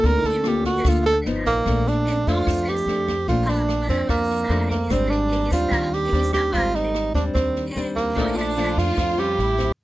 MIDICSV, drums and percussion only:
0, 0, Header, 1, 2, 480
1, 0, Start_track
1, 0, Key_signature, -2, "major"
1, 0, Tempo, 405954
1, 48, Time_signature, 4, 2, 24, 8
1, 11499, End_track
2, 0, Start_track
2, 0, Title_t, "Drums"
2, 45, Note_on_c, 9, 36, 64
2, 45, Note_on_c, 9, 38, 24
2, 163, Note_off_c, 9, 36, 0
2, 163, Note_off_c, 9, 38, 0
2, 282, Note_on_c, 9, 38, 25
2, 400, Note_off_c, 9, 38, 0
2, 519, Note_on_c, 9, 37, 59
2, 519, Note_on_c, 9, 38, 25
2, 637, Note_off_c, 9, 37, 0
2, 637, Note_off_c, 9, 38, 0
2, 760, Note_on_c, 9, 38, 28
2, 761, Note_on_c, 9, 36, 29
2, 879, Note_off_c, 9, 36, 0
2, 879, Note_off_c, 9, 38, 0
2, 1000, Note_on_c, 9, 37, 65
2, 1000, Note_on_c, 9, 38, 27
2, 1002, Note_on_c, 9, 36, 60
2, 1118, Note_off_c, 9, 37, 0
2, 1118, Note_off_c, 9, 38, 0
2, 1121, Note_off_c, 9, 36, 0
2, 1243, Note_on_c, 9, 38, 25
2, 1361, Note_off_c, 9, 38, 0
2, 1482, Note_on_c, 9, 38, 24
2, 1600, Note_off_c, 9, 38, 0
2, 1719, Note_on_c, 9, 38, 26
2, 1720, Note_on_c, 9, 36, 28
2, 1837, Note_off_c, 9, 38, 0
2, 1838, Note_off_c, 9, 36, 0
2, 1960, Note_on_c, 9, 37, 55
2, 1960, Note_on_c, 9, 38, 23
2, 1961, Note_on_c, 9, 36, 53
2, 2078, Note_off_c, 9, 37, 0
2, 2078, Note_off_c, 9, 38, 0
2, 2079, Note_off_c, 9, 36, 0
2, 2206, Note_on_c, 9, 38, 22
2, 2325, Note_off_c, 9, 38, 0
2, 2444, Note_on_c, 9, 38, 21
2, 2562, Note_off_c, 9, 38, 0
2, 2681, Note_on_c, 9, 36, 24
2, 2686, Note_on_c, 9, 38, 24
2, 2799, Note_off_c, 9, 36, 0
2, 2804, Note_off_c, 9, 38, 0
2, 2918, Note_on_c, 9, 37, 59
2, 2918, Note_on_c, 9, 38, 21
2, 2921, Note_on_c, 9, 36, 55
2, 3036, Note_off_c, 9, 37, 0
2, 3036, Note_off_c, 9, 38, 0
2, 3039, Note_off_c, 9, 36, 0
2, 3162, Note_on_c, 9, 38, 22
2, 3280, Note_off_c, 9, 38, 0
2, 3401, Note_on_c, 9, 38, 25
2, 3519, Note_off_c, 9, 38, 0
2, 3639, Note_on_c, 9, 36, 23
2, 3643, Note_on_c, 9, 37, 60
2, 3643, Note_on_c, 9, 38, 25
2, 3758, Note_off_c, 9, 36, 0
2, 3762, Note_off_c, 9, 37, 0
2, 3762, Note_off_c, 9, 38, 0
2, 3873, Note_on_c, 9, 38, 23
2, 3878, Note_on_c, 9, 36, 58
2, 3991, Note_off_c, 9, 38, 0
2, 3997, Note_off_c, 9, 36, 0
2, 4118, Note_on_c, 9, 38, 23
2, 4237, Note_off_c, 9, 38, 0
2, 4357, Note_on_c, 9, 37, 57
2, 4357, Note_on_c, 9, 38, 22
2, 4476, Note_off_c, 9, 37, 0
2, 4476, Note_off_c, 9, 38, 0
2, 4595, Note_on_c, 9, 38, 25
2, 4597, Note_on_c, 9, 36, 25
2, 4714, Note_off_c, 9, 38, 0
2, 4716, Note_off_c, 9, 36, 0
2, 4835, Note_on_c, 9, 37, 58
2, 4835, Note_on_c, 9, 38, 23
2, 4838, Note_on_c, 9, 36, 58
2, 4954, Note_off_c, 9, 37, 0
2, 4954, Note_off_c, 9, 38, 0
2, 4956, Note_off_c, 9, 36, 0
2, 5082, Note_on_c, 9, 38, 22
2, 5200, Note_off_c, 9, 38, 0
2, 5319, Note_on_c, 9, 38, 22
2, 5437, Note_off_c, 9, 38, 0
2, 5557, Note_on_c, 9, 36, 24
2, 5559, Note_on_c, 9, 38, 24
2, 5675, Note_off_c, 9, 36, 0
2, 5677, Note_off_c, 9, 38, 0
2, 5795, Note_on_c, 9, 37, 59
2, 5795, Note_on_c, 9, 38, 23
2, 5798, Note_on_c, 9, 36, 55
2, 5913, Note_off_c, 9, 37, 0
2, 5913, Note_off_c, 9, 38, 0
2, 5916, Note_off_c, 9, 36, 0
2, 6043, Note_on_c, 9, 38, 21
2, 6161, Note_off_c, 9, 38, 0
2, 6284, Note_on_c, 9, 38, 23
2, 6402, Note_off_c, 9, 38, 0
2, 6517, Note_on_c, 9, 38, 25
2, 6518, Note_on_c, 9, 36, 26
2, 6636, Note_off_c, 9, 36, 0
2, 6636, Note_off_c, 9, 38, 0
2, 6755, Note_on_c, 9, 37, 58
2, 6755, Note_on_c, 9, 38, 22
2, 6758, Note_on_c, 9, 36, 61
2, 6873, Note_off_c, 9, 37, 0
2, 6873, Note_off_c, 9, 38, 0
2, 6876, Note_off_c, 9, 36, 0
2, 7003, Note_on_c, 9, 38, 23
2, 7122, Note_off_c, 9, 38, 0
2, 7245, Note_on_c, 9, 38, 23
2, 7363, Note_off_c, 9, 38, 0
2, 7482, Note_on_c, 9, 36, 26
2, 7484, Note_on_c, 9, 37, 58
2, 7484, Note_on_c, 9, 38, 24
2, 7600, Note_off_c, 9, 36, 0
2, 7602, Note_off_c, 9, 37, 0
2, 7602, Note_off_c, 9, 38, 0
2, 7723, Note_on_c, 9, 36, 57
2, 7723, Note_on_c, 9, 38, 23
2, 7841, Note_off_c, 9, 36, 0
2, 7842, Note_off_c, 9, 38, 0
2, 7970, Note_on_c, 9, 38, 23
2, 8088, Note_off_c, 9, 38, 0
2, 8209, Note_on_c, 9, 37, 52
2, 8209, Note_on_c, 9, 38, 22
2, 8328, Note_off_c, 9, 37, 0
2, 8328, Note_off_c, 9, 38, 0
2, 8448, Note_on_c, 9, 36, 23
2, 8454, Note_on_c, 9, 38, 25
2, 8566, Note_off_c, 9, 36, 0
2, 8573, Note_off_c, 9, 38, 0
2, 8690, Note_on_c, 9, 36, 56
2, 8693, Note_on_c, 9, 37, 58
2, 8693, Note_on_c, 9, 38, 25
2, 8808, Note_off_c, 9, 36, 0
2, 8811, Note_off_c, 9, 37, 0
2, 8811, Note_off_c, 9, 38, 0
2, 8932, Note_on_c, 9, 38, 21
2, 9050, Note_off_c, 9, 38, 0
2, 9175, Note_on_c, 9, 38, 22
2, 9293, Note_off_c, 9, 38, 0
2, 9414, Note_on_c, 9, 36, 24
2, 9423, Note_on_c, 9, 38, 25
2, 9532, Note_off_c, 9, 36, 0
2, 9541, Note_off_c, 9, 38, 0
2, 9656, Note_on_c, 9, 36, 58
2, 9666, Note_on_c, 9, 37, 58
2, 9666, Note_on_c, 9, 38, 22
2, 9774, Note_off_c, 9, 36, 0
2, 9785, Note_off_c, 9, 37, 0
2, 9785, Note_off_c, 9, 38, 0
2, 9898, Note_on_c, 9, 38, 24
2, 10016, Note_off_c, 9, 38, 0
2, 10142, Note_on_c, 9, 38, 22
2, 10261, Note_off_c, 9, 38, 0
2, 10372, Note_on_c, 9, 36, 24
2, 10379, Note_on_c, 9, 38, 25
2, 10491, Note_off_c, 9, 36, 0
2, 10497, Note_off_c, 9, 38, 0
2, 10612, Note_on_c, 9, 36, 58
2, 10613, Note_on_c, 9, 37, 57
2, 10613, Note_on_c, 9, 38, 23
2, 10730, Note_off_c, 9, 36, 0
2, 10731, Note_off_c, 9, 37, 0
2, 10731, Note_off_c, 9, 38, 0
2, 10855, Note_on_c, 9, 38, 21
2, 10973, Note_off_c, 9, 38, 0
2, 11097, Note_on_c, 9, 38, 22
2, 11215, Note_off_c, 9, 38, 0
2, 11333, Note_on_c, 9, 36, 25
2, 11339, Note_on_c, 9, 37, 59
2, 11339, Note_on_c, 9, 38, 23
2, 11451, Note_off_c, 9, 36, 0
2, 11457, Note_off_c, 9, 37, 0
2, 11457, Note_off_c, 9, 38, 0
2, 11499, End_track
0, 0, End_of_file